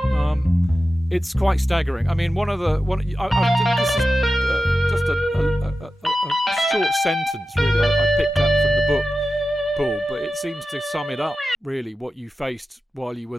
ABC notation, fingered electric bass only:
X:1
M:4/4
L:1/8
Q:"Swing" 1/4=86
K:C
V:1 name="Fingered electric bass" clef=bass
C,, F,, E,,2 C,,2 ^F,,,2 | G,,,2 B,,,2 C,,2 ^F,,,2 | G,,, z4 z _A,,,2 | G,,,8 |]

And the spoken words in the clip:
Um, it's quite staggering. I mean, one of the one I, have this is uh, just a, a, a, a, short sentence, really. I, I, picked out from the book Paul, but it seems to sum it up really what you faced while you were